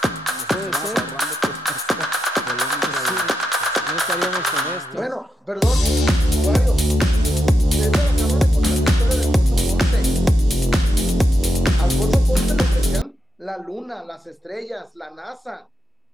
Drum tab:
CC |----------------|----------------|----------------|x---------------|
RD |----------------|----------------|----------------|x---x---x---x---|
HH |xxoxxxoxxxoxxxox|xxoxxxoxxxoxxxox|xxoxxxox--------|xxoxxxoxxxoxxxox|
SH |x-xxx-xxx-xxx-xx|x-xxx-xxx-xxx-xx|x-xxx-xx--------|xxxxxxxxxxxxxxxx|
CP |x-x-x-x-x-x-x-x-|xxxxxxxxxxxxxxxx|xxxxxxxx--------|----------------|
SD |----------------|----------------|----------------|----o-------o---|
BD |o---o---o---o---|o---o---o---o---|o---o-----------|o---o---o---o---|

CC |----------------|----------------|----------------|
RD |x---x---x---x---|x---x---x---x---|x---x---x---x---|
HH |xxoxxxoxxxoxxxox|xxoxxxoxxxoxxxox|xxoxxxoxxxoxxxox|
SH |xxxxxxxxxxxxxxxx|xxxxxxxxxxxxxxxx|xxxxxxxxxxxxxxxx|
CP |----------------|----------------|----------------|
SD |----o-----o-o---|----o-------o---|----o-----o-o---|
BD |o---o---o---o---|o---o---o---o---|o---o---o---o---|